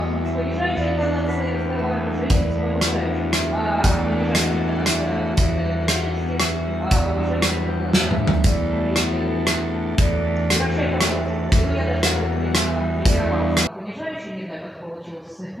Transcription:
Already playing: fingered electric bass E2, clean electric guitar E3 G3 F#4, vibraphone F#5
0.00 clean electric guitar B3
0.24 clean electric guitar E3, vibraphone E5
0.51 clean electric guitar G3
0.76 fingered electric bass E2, clean electric guitar E3, vibraphone D5
1.02 clean electric guitar D4
1.28 clean electric guitar B4, vibraphone F#5
1.54 clean electric guitar G4
1.79 clean electric guitar A3, vibraphone E5
2.06 clean electric guitar D4
2.30 fingered electric bass E2, clean electric guitar E3, ambient pad E3 D4 F#4 A4, vibraphone D5, kick, closed hi-hat
2.57 clean electric guitar A3
2.81 clean electric guitar F#4, vibraphone F#5, cross-stick, closed hi-hat
3.07 clean electric guitar D4
3.33 clean electric guitar E3, vibraphone E5, cross-stick, closed hi-hat
3.60 clean electric guitar A3
3.84 fingered electric bass E2, clean electric guitar E3, vibraphone D5, kick, closed hi-hat
4.11 clean electric guitar A3
4.35 clean electric guitar F#4, vibraphone F#5, cross-stick, closed hi-hat
4.61 clean electric guitar D4
4.86 clean electric guitar E3, vibraphone E5, cross-stick, closed hi-hat
5.12 clean electric guitar A3
5.37 fingered electric bass E2, clean electric guitar E3, ambient pad G3 B3, vibraphone E5, kick, closed hi-hat
5.65 clean electric guitar G3
5.88 clean electric guitar F#4, vibraphone F#5, cross-stick, closed hi-hat
6.16 clean electric guitar B3
6.40 clean electric guitar E3, vibraphone E5, cross-stick, closed hi-hat
6.67 clean electric guitar G3
6.91 fingered electric bass E2, clean electric guitar E3, ambient pad A4, vibraphone D5, kick, closed hi-hat
7.17 clean electric guitar D4
7.42 clean electric guitar B4, vibraphone F#5, cross-stick, closed hi-hat
7.68 clean electric guitar G4
7.93 clean electric guitar A3, vibraphone E5, snare
8.11 mid tom
8.20 clean electric guitar D4
8.27 floor tom
8.44 fingered electric bass E2, ambient pad E3 D4 F#4, clean electric guitar E3, vibraphone D5, kick, closed hi-hat
8.71 clean electric guitar A3
8.96 clean electric guitar F#4, vibraphone F#5, cross-stick, closed hi-hat
9.21 clean electric guitar D4
9.47 clean electric guitar E3, vibraphone E5, cross-stick, closed hi-hat
9.73 clean electric guitar A3
9.98 fingered electric bass E2, clean electric guitar E3, vibraphone D5, kick, closed hi-hat
10.25 clean electric guitar A3
10.50 clean electric guitar F#4, vibraphone F#5, cross-stick, closed hi-hat
10.76 clean electric guitar D4
11.01 clean electric guitar E3, vibraphone E5, cross-stick, closed hi-hat
11.27 clean electric guitar A3
11.50 fingered electric bass E2, clean electric guitar E3, ambient pad G3 B3, vibraphone E5, kick, closed hi-hat
11.78 clean electric guitar G3
12.03 clean electric guitar F#4, vibraphone F#5, cross-stick, closed hi-hat
12.29 clean electric guitar B3
12.54 clean electric guitar E3, vibraphone E5, cross-stick, closed hi-hat
12.80 clean electric guitar G3
13.05 fingered electric bass E2, clean electric guitar E3, ambient pad A4, vibraphone D5, kick, closed hi-hat
13.32 clean electric guitar D4
13.57 clean electric guitar B4, vibraphone F#5, cross-stick, closed hi-hat

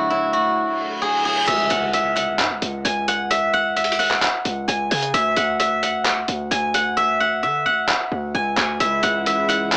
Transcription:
Already playing: string section D3 F#3 A3 E4, guzheng F#4 G#4
0.10 guzheng E4
0.33 guzheng F#4
0.56 reverse cymbal
1.02 guzheng G#4
1.25 guzheng G#4
1.47 808-style bass C#2, guzheng E5, closed hi-hat, crash, impact
1.70 808-style bass C#2, guzheng F#5, closed hi-hat
1.93 guzheng E5, closed hi-hat
2.16 guzheng F#5, closed hi-hat
2.39 808-style bass G#2, clap, closed hi-hat
2.51 808-style bass C#2
2.62 808-style bass C#2, closed hi-hat
2.85 808-style bass C#2, guzheng G#5, closed hi-hat
3.08 guzheng F#5, closed hi-hat
3.31 guzheng E5, closed hi-hat
3.54 guzheng F#5
3.76 guzheng E5, closed hi-hat
3.84 closed hi-hat
3.92 closed hi-hat
3.99 guzheng F#5, open hi-hat
4.11 clap
4.22 clap, closed hi-hat
4.45 808-style bass C#2, closed hi-hat
4.68 808-style bass C#2, guzheng G#5, closed hi-hat
4.91 808-style bass C#3, guzheng G#5, closed hi-hat, open hi-hat
5.03 closed hi-hat
5.14 808-style bass D2, guzheng E5, closed hi-hat
5.36 808-style bass D2, guzheng F#5, closed hi-hat
5.59 guzheng E5, closed hi-hat
5.83 guzheng F#5, closed hi-hat
6.05 clap, closed hi-hat
6.28 808-style bass D2, closed hi-hat
6.51 808-style bass D2, guzheng G#5, closed hi-hat
6.74 guzheng F#5, closed hi-hat
6.97 guzheng E5
7.20 guzheng F#5
7.43 808-style bass D3, guzheng E5
7.66 808-style bass D2, guzheng F#5
7.89 clap
8.12 808-style bass D2
8.35 808-style bass C#2, guzheng G#5
8.57 808-style bass D2, guzheng G#5, clap
8.80 808-style bass C#2, string section C#3 E3 G#3 E4, guzheng E5, closed hi-hat
9.03 808-style bass C#2, guzheng F#5, closed hi-hat
9.26 guzheng E5, closed hi-hat
9.49 guzheng F#5, closed hi-hat
9.72 808-style bass G#2, clap, closed hi-hat

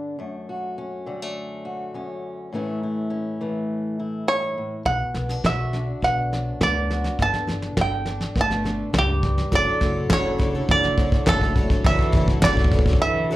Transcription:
Already playing: steel-string acoustic guitar G2 D3 B3 D4 A4
0.19 steel-string acoustic guitar F#2 A3
0.49 steel-string acoustic guitar F#4
0.78 steel-string acoustic guitar C#4
1.06 steel-string acoustic guitar D3 G3
1.22 steel-string acoustic guitar A3
1.65 steel-string acoustic guitar F#4
1.94 steel-string acoustic guitar F#2 C#4
2.53 steel-string acoustic guitar A2 E3 A3 C#4 E4
2.83 steel-string acoustic guitar E4
3.10 steel-string acoustic guitar C#4
3.41 steel-string acoustic guitar E3 A3
3.99 steel-string acoustic guitar E4
4.27 steel-string acoustic guitar G2, five-string banjo C#5
4.58 steel-string acoustic guitar A2
4.85 upright bass B1, steel-string acoustic guitar B2, five-string banjo F#5, kick, snare
5.14 upright bass B1, steel-string acoustic guitar B3, snare
5.29 steel-string acoustic guitar D4, snare
5.44 upright bass B1, steel-string acoustic guitar F#4, five-string banjo E5, kick, snare
5.73 steel-string acoustic guitar D3 D4, snare
6.02 upright bass B1, steel-string acoustic guitar B3, five-string banjo F#5, kick, snare
6.32 steel-string acoustic guitar F#2 D4, snare
6.61 upright bass D2, steel-string acoustic guitar B3, five-string banjo D5, kick, snare
6.90 steel-string acoustic guitar F#4, snare
7.04 snare
7.19 upright bass G1, steel-string acoustic guitar G2 D3 B3 D4 A4, five-string banjo A5, kick, snare
7.33 snare
7.47 upright bass G1, steel-string acoustic guitar D4, snare
7.62 snare
7.77 upright bass G1, steel-string acoustic guitar A4, kick, snare
7.81 five-string banjo G5
8.06 steel-string acoustic guitar D4, snare
8.21 snare
8.35 upright bass G1, cello A3, steel-string acoustic guitar B3, kick, snare
8.41 five-string banjo A5
8.51 snare
8.63 steel-string acoustic guitar D3 D4, snare
8.93 upright bass C#2, cello G2, steel-string acoustic guitar A2, kick, snare
8.98 five-string banjo G4
9.23 steel-string acoustic guitar G2, kick, snare
9.38 snare
9.51 upright bass F#1, felt piano F#1 F#2 F#3 D4 A4 C#5, twelve-string acoustic guitar F#2 F#3 A3 D4 A4 C#5, harmonium F#3 E4 F#4 A4, kick, snare
9.55 cello D3, five-string banjo D5
9.81 upright bass F#1, felt piano F#3 D4 A4 D5, twelve-string acoustic guitar A3 D4 A4 C#5, kick, snare
10.10 upright bass F#1, twelve-string acoustic guitar F#2 F#3 A3 D4 A4 C#5, cello C#3, felt piano F#3 D4 A4 C#5, five-string banjo C#5, kick, snare, clap
10.38 felt piano F#3 D4 A4 C#5, twelve-string acoustic guitar A3 D4 A4 C#5, kick, snare
10.55 twelve-string acoustic guitar A3 D4 A4 C#5
10.68 upright bass F#1, cello D3, felt piano F#3 D4 A4 C#5, five-string banjo D5, kick, snare
10.83 snare
10.98 felt piano F#3 D4 A4 C#5, twelve-string acoustic guitar A3 D4 A4 C#5, kick, snare
11.12 kick
11.26 upright bass F#1, twelve-string acoustic guitar F#2 F#3 A3 D4 A4 C#5, cello A2, felt piano F#3 D4 A4 E5, five-string banjo A4, kick, snare, clap
11.41 twelve-string acoustic guitar A3 D4 A4 C#5, kick
11.55 felt piano F#3 D4 A4 C#5, twelve-string acoustic guitar A3 D4 A4 C#5, kick, snare
11.70 twelve-string acoustic guitar A3 D4 A4 C#5, kick, snare
11.84 upright bass F#1, felt piano F#1 F#2 F#3 D4 A4 C#5, twelve-string acoustic guitar F#2 F#3 A3 D4 A4 C#5, cello E3, five-string banjo E5, kick, snare
11.99 kick
12.12 upright bass F#1, felt piano F#3 D4 A4, twelve-string acoustic guitar A3 D4 A4 C#5, kick, snare
12.17 felt piano E5
12.28 kick
12.42 upright bass F#1, twelve-string acoustic guitar F#2 F#3 A3 D4 A4, cello D3, felt piano F#3 D4 A4 C#5, five-string banjo D5, kick, snare, clap
12.46 twelve-string acoustic guitar C#5
12.57 kick
12.64 kick
12.72 felt piano F#3 D4 A4 B4, twelve-string acoustic guitar A3 D4 A4 C#5, kick, snare
12.79 kick
12.86 twelve-string acoustic guitar A3 D4 A4 C#5, kick
12.93 kick
13.00 cello E3, felt piano F#3 D4 A4 C#5, five-string banjo E5
13.30 felt piano F#3 D4 A4 B4, twelve-string acoustic guitar A3 D4

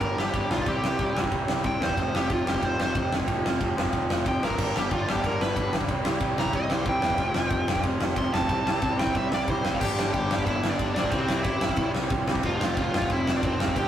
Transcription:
Already playing: overdriven electric guitar G2 D3 G3
0.01 picked electric bass G1, lead electric guitar A#4, kick, ride
0.17 picked electric bass G1, lead electric guitar G4, snare
0.32 picked electric bass G1, overdriven electric guitar G2 D3 G3, kick, ride
0.50 picked electric bass B1, lead electric guitar F4, snare
0.58 kick
0.64 picked electric bass C2, overdriven electric guitar C3 G3 C4, kick, ride
0.68 lead electric guitar G4
0.82 picked electric bass C2, snare
0.99 picked electric bass C2, kick, ride
1.14 picked electric bass C2, overdriven electric guitar C3 G3 C4, snare
1.24 kick
1.32 picked electric bass C2, kick, ride
1.48 picked electric bass C2, snare
1.63 picked electric bass C2, overdriven electric guitar C3 G3 C4, lead electric guitar G5, kick, ride
1.80 picked electric bass E2, lead electric guitar C5, snare
1.89 kick
1.97 picked electric bass F1, overdriven electric guitar F2 C3 F3, kick, ride
2.14 picked electric bass F1, lead electric guitar G4, snare
2.30 picked electric bass F1, lead electric guitar F4, kick, ride
2.46 picked electric bass F1, overdriven electric guitar F2 C3 F3, lead electric guitar G4, snare
2.54 kick
2.62 picked electric bass F1, lead electric guitar C5, kick, ride
2.78 picked electric bass F1, lead electric guitar C5, snare
2.94 picked electric bass F1, overdriven electric guitar F2 C3 F3, kick, ride
3.12 picked electric bass F1, snare
3.20 kick
3.26 picked electric bass F1, overdriven electric guitar F2 C3 F3, kick, ride
3.44 picked electric bass F1, snare
3.61 picked electric bass F1, kick, ride
3.76 picked electric bass F1, overdriven electric guitar F2 C3 F3, snare
3.85 kick
3.93 picked electric bass F1, kick, ride
4.10 picked electric bass F1, snare
4.25 picked electric bass F1, overdriven electric guitar F2 C3 F3, kick, ride
4.29 lead electric guitar G5
4.42 picked electric bass A1, lead electric guitar A#4, snare
4.50 kick
4.58 picked electric bass G1, overdriven electric guitar G2 D3 G3, kick, crash
4.76 picked electric bass G1, lead electric guitar G4, snare
4.91 picked electric bass G1, lead electric guitar F4, kick, ride
5.07 picked electric bass G1, overdriven electric guitar G2 D3 G3, lead electric guitar G4, snare
5.16 kick
5.24 picked electric bass G1, lead electric guitar A#4, kick, ride
5.40 picked electric bass G1, lead electric guitar B4, snare
5.56 picked electric bass G1, overdriven electric guitar G2 D3 G3, kick, ride
5.73 picked electric bass G1, snare
5.81 kick
5.88 picked electric bass C2, overdriven electric guitar C3 G3 C4, kick, ride
6.04 picked electric bass C2, snare
6.20 picked electric bass C2, kick, ride
6.36 picked electric bass C2, overdriven electric guitar G3 C4, lead electric guitar A#5, snare
6.40 overdriven electric guitar C3
6.45 kick
6.53 picked electric bass C2, lead electric guitar D#5, kick, ride
6.70 picked electric bass C2, lead electric guitar C5, snare
6.85 picked electric bass C2, overdriven electric guitar C3 G3 C4, lead electric guitar G5, kick, ride
7.02 picked electric bass E2, snare
7.10 kick
7.17 picked electric bass F1, overdriven electric guitar F2 C3 F3, kick, ride
7.34 picked electric bass F1, snare
7.50 picked electric bass F1, kick, ride
7.67 picked electric bass F1, overdriven electric guitar F2 C3 F3, snare
7.75 kick
7.83 picked electric bass F1, kick, ride
8.00 picked electric bass F1, snare
8.15 picked electric bass F1, overdriven electric guitar F2 C3 F3, lead electric guitar C6, kick, ride
8.33 picked electric bass F1, lead electric guitar A5, snare
8.41 kick
8.47 picked electric bass C2, overdriven electric guitar C3 G3 C4, kick, ride
8.65 picked electric bass C2, snare
8.82 picked electric bass C2, kick, ride
8.97 picked electric bass C2, overdriven electric guitar C3 G3 C4, lead electric guitar G5, snare
9.07 kick
9.15 picked electric bass C2, lead electric guitar E5, kick, ride
9.30 picked electric bass C2, lead electric guitar D5, snare
9.47 picked electric bass C2, overdriven electric guitar C3 G3 C4, lead electric guitar C5, kick, ride
9.64 picked electric bass F1, snare
9.73 lead electric guitar F5, kick
9.79 picked electric bass G1, overdriven electric guitar G2 D3 G3, lead electric guitar G4 G5, kick, crash
9.98 picked electric bass G1, snare
10.13 picked electric bass G1, lead electric guitar G4 G5, kick, ride
10.31 picked electric bass G1, snare
10.39 kick
10.46 picked electric bass G1, lead electric guitar E4 E5, kick, ride
10.64 snare
10.70 lead electric guitar D4 D5
10.79 picked electric bass G1, kick, ride
10.94 picked electric bass D2, overdriven electric guitar G2 D3 G3, lead electric guitar D4 D5, snare
11.04 kick
11.10 picked electric bass C2, overdriven electric guitar C3 G3 C4, lead electric guitar C4 C5, kick, ride
11.29 picked electric bass C2, snare
11.43 picked electric bass A1, lead electric guitar E4 E5, kick, ride
11.61 snare
11.69 kick
11.76 picked electric bass C2, kick, ride
11.95 snare
12.10 picked electric bass C2, kick, ride
12.27 overdriven electric guitar C3 G3 C4, snare
12.35 kick
12.43 picked electric bass F1, overdriven electric guitar F2 C3 F3, lead electric guitar F4 F5, kick, ride
12.59 picked electric bass F1, snare
12.77 picked electric bass F1, lead electric guitar F4 F5, kick, ride
12.92 picked electric bass F1, snare
13.02 kick
13.10 picked electric bass F1, lead electric guitar E4 E5, kick, ride
13.27 snare
13.37 lead electric guitar D4 D5
13.43 picked electric bass F1, lead electric guitar C4 C5, kick, ride
13.59 picked electric bass F1, overdriven electric guitar F2 C3 F3, snare
13.68 kick
13.75 picked electric bass F1, overdriven electric guitar F2 C3 F3, lead electric guitar G4 G5, kick, ride

